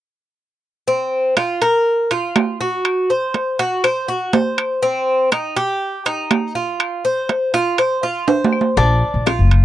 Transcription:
0.88 cuban tres C4
1.37 cuban tres F4, high timbale, low timbale, claves
1.62 cuban tres A#4, high timbale
2.11 cuban tres F4, high timbale
2.36 high timbale, low timbale, claves
2.61 cuban tres F#4
2.85 high timbale, claves
3.10 cuban tres C5
3.34 high timbale, low timbale
3.59 cuban tres F#4, high timbale
3.84 cuban tres C5, high timbale, claves
4.08 cuban tres F#4
4.33 cuban tres C5, high timbale, low timbale
4.58 high timbale, claves
4.82 cuban tres C4
5.32 cuban tres D#4, high timbale, low timbale, claves
5.56 cuban tres G4, high timbale
6.06 cuban tres D#4, high timbale
6.31 high timbale, low timbale, claves
6.55 cuban tres F4
6.80 high timbale, claves
7.05 cuban tres C5
7.29 high timbale, low timbale
7.54 cuban tres F4, high timbale
7.78 cuban tres C5, high timbale, claves
8.03 cuban tres F4
8.28 cuban tres C5, high timbale
8.44 low timbale
8.53 claves
8.61 low timbale
8.77 upright bass A#1, cuban tres D4, high bongo
9.14 upright bass A#1
9.26 cuban tres F4, high bongo, high timbale, low timbale, claves
9.39 upright bass F#1
9.51 high timbale

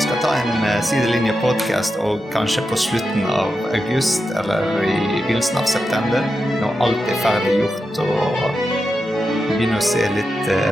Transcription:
0.06 cello section D#2, double bass section D#2, violin section F#4 B4 G#5, viola section B4
0.25 violin section A5
0.36 violin section B5
0.45 double bass section E1, cello section E2, violin section E4 D5 G#5, viola section B4
0.55 violin section F#5
0.76 violin section G#5
0.85 double bass section A1, cello section A2, violin section E4 C#5 G#5, viola section C#5
1.26 violin section E4 C#5 A5
2.06 double bass section F#1, cello section F#2, viola section A3, violin section F#5
2.26 violin section D4
2.46 violin section E4 C#5
2.67 violin section F#4
2.84 double bass section G#1, cello section G#2, viola section B3, violin section G#4 E5
3.05 violin section A4
3.22 double bass section A1, cello section A2, viola section A3, violin section F#4 F#5
3.43 violin section D4
3.61 violin section C#4
3.99 viola section F#3
4.36 double bass section A1, cello section A2, viola section E3, violin section C#5
4.58 violin section E4
4.76 violin section F#4
4.94 violin section G#4
5.13 double bass section B1, cello section B2, viola section C#4, violin section A4 E5
5.33 violin section C#5
5.51 double bass section C#2, cello section C#3, viola section A3, violin section A4 E5
5.71 violin section F#4
5.89 viola section B3, violin section E4 G#5
6.27 viola section A3, violin section F#5
6.46 violin section E5
6.64 double bass section B1, cello section B2, viola section G#3, violin section D5
6.83 violin section F#4 F#5
7.02 viola section F#3, violin section G#4 E5
7.23 violin section A4
7.40 double bass section G#1, cello section G#2, violin section B4 D5
7.61 violin section D5
7.78 double bass section F#1, cello section F#2, viola section A3, violin section A5
7.97 violin section F#4
8.16 violin section G#4
8.35 violin section A4
8.54 viola section B3, violin section B4 F#5
8.74 violin section C#5
8.92 double bass section A1, cello section A2, viola section A3, violin section F#5
9.12 violin section C#4
9.30 violin section D4
9.49 violin section E4
9.62 violin section F#4
9.70 double bass section B1, cello section B2, viola section G#3, violin section G#4 D5
10.10 double bass section C#2, cello section C#3, viola section C#4, violin section F#4 C#5
10.51 violin section F4 C#5

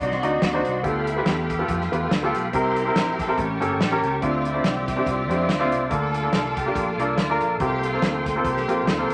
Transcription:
Already playing: grand piano D4 D#4 F#4 D5, tonewheel organ F#4 D5 D#5 C6
0.00 fingered electric bass C2, string section A3 C4 F#4
0.11 snare
0.23 fingered electric bass D2, grand piano D4 D#4 F#4 D#5, closed hi-hat
0.42 fingered electric bass D#2, string section A3 C4 F#4, snare, closed hi-hat
0.53 grand piano D4 D#4 F#4 C5
0.65 fingered electric bass C2, closed hi-hat
0.83 fingered electric bass D2, grand piano D3 B3 F4 G4 A4, string section A3 B3 F4, tonewheel organ A4 F5 G5 B5, kick, closed hi-hat
1.07 string section E4, closed hi-hat
1.16 grand piano B3 F4 G4 B4
1.26 fingered electric bass E2, string section B3 G4, snare, closed hi-hat
1.50 kick, closed hi-hat
1.59 grand piano B3 F4 G4 A4
1.68 fingered electric bass F2, string section A3 B3 F4, kick, closed hi-hat
1.81 snare
1.92 fingered electric bass E2, grand piano B3 F4 G4 B4, closed hi-hat
2.11 fingered electric bass D2, snare, closed hi-hat
2.23 grand piano B3 F4 G4 A4
2.35 fingered electric bass B1, closed hi-hat
2.53 fingered electric bass C2, grand piano C3 C4 E4 G4 A#4, string section E4 G4 A#4, tonewheel organ A#4 E5 C6, kick, closed hi-hat
2.76 closed hi-hat
2.86 grand piano C4 E4 G4 A#4
2.95 fingered electric bass A#1, string section A#4, snare, closed hi-hat
3.19 string section A4, kick, snare, closed hi-hat
3.27 grand piano C4 E4 G4 A#4
3.37 fingered electric bass A1, grand piano A2, string section A#3 C#4 G4, tonewheel organ A5 C#6, kick, closed hi-hat
3.60 fingered electric bass G1, grand piano A#3 C#4 G4 A4, closed hi-hat
3.80 fingered electric bass A1, string section A#3 C#4 G4, snare, closed hi-hat
3.91 grand piano A#3 C#4 G4 A#4
4.03 fingered electric bass C#2, closed hi-hat
4.22 fingered electric bass D2, grand piano D3 C4 D4 E4 F4, string section A3 C4 F4, tonewheel organ C5 D5 E5 D6, kick, closed hi-hat
4.45 string section E4, closed hi-hat
4.54 grand piano C4 D4 E4 F4
4.64 fingered electric bass C2, string section C4 E4 G4, snare, closed hi-hat
4.88 kick, snare, closed hi-hat
4.96 grand piano C4 D4 E4 G4
5.06 fingered electric bass C2, string section A3 C4 F4, kick, closed hi-hat
5.29 fingered electric bass F2, grand piano C4 D4 E4 G4, closed hi-hat
5.49 fingered electric bass D2, snare, closed hi-hat
5.59 grand piano C4 D4 E4 F4
5.72 fingered electric bass C2, closed hi-hat
5.90 fingered electric bass D2, grand piano D3 A#3 D4 F4 A4, string section F4 A4, tonewheel organ A4 F5 A5, kick, closed hi-hat
6.14 closed hi-hat
6.23 grand piano A#3 D4 F4 A4
6.33 fingered electric bass C2, string section A4, snare, closed hi-hat
6.57 string section G4, kick, closed hi-hat
6.66 grand piano A#3 D4 F4 G4
6.75 fingered electric bass A#1, string section A3 A#3 F4, kick, closed hi-hat
6.99 fingered electric bass C2, grand piano A#3 D4 F4 A4, closed hi-hat
7.17 fingered electric bass D2, string section A3 A#3 F4, snare, closed hi-hat
7.29 grand piano A#3 D4 F4 A#4
7.41 fingered electric bass A#1, closed hi-hat
7.60 fingered electric bass C2, grand piano C3 A#3 C4 F4 G4, string section A#3 G4, tonewheel organ C5 G5 C6, kick, closed hi-hat
7.83 string section A#3 F4, closed hi-hat
7.93 grand piano A#3 C4 F4 A4
8.02 fingered electric bass D2, snare, closed hi-hat
8.26 kick, snare, closed hi-hat
8.36 grand piano A#3 C4 F4 A4
8.45 fingered electric bass C2, string section A#3 G4, kick, closed hi-hat
8.57 snare
8.68 fingered electric bass A#1, grand piano A#3 C4 F4 G4, closed hi-hat
8.86 fingered electric bass D2, string section A#3 F4, snare, closed hi-hat
8.98 grand piano A#3 C4 F4 A4
9.10 closed hi-hat

